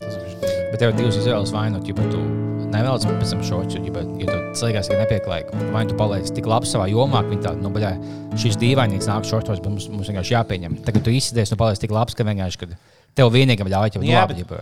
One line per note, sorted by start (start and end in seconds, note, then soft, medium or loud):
0.00 0.90 A2 soft
0.00 0.91 F3 soft
0.00 0.93 D4 soft
0.00 0.41 D5 medium
0.43 0.95 C#5 medium
0.91 1.95 A2 soft
0.91 1.96 E3 soft
0.96 1.98 D4 soft
0.96 1.98 B4 medium
1.96 3.00 A2 soft
1.96 3.04 E3 soft
2.01 3.05 D4 soft
2.01 3.06 G#4 medium
3.01 5.51 A2 soft
3.01 5.52 F3 soft
3.06 5.53 D4 soft
3.06 4.23 A4 medium
4.28 4.89 D5 medium
4.90 5.55 C#5 medium
5.52 7.04 A2 soft
5.52 7.06 E3 soft
5.57 7.07 D4 soft
5.57 7.09 B4 medium
7.05 8.30 A2 soft
7.05 8.48 E3 soft
7.12 8.96 D4 soft
7.12 8.97 G#4 soft
8.31 11.66 A2 soft
8.49 11.84 E3 soft
8.66 12.01 C#4 soft
8.84 12.19 E4 soft
9.00 12.35 A4 soft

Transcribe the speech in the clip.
Tas bija dīvaini. Bet tev ir divas izvēles. Vai nu ķipa, tu nevēlas pēc tam šoču, ja, ja tu cilvēks ir nepieklājīgs. Vai nu tu paliec tik labi savā jomā, ka viņi tādu, nu, baļā, šīs dīvainības nāk šortos, bet mums, mums vienkārši jāpieņem. Tagad tu izsies, nu, paliec tik labs, ka vienkārši, kad tev vienīgam ļauj, jau Jā, labi.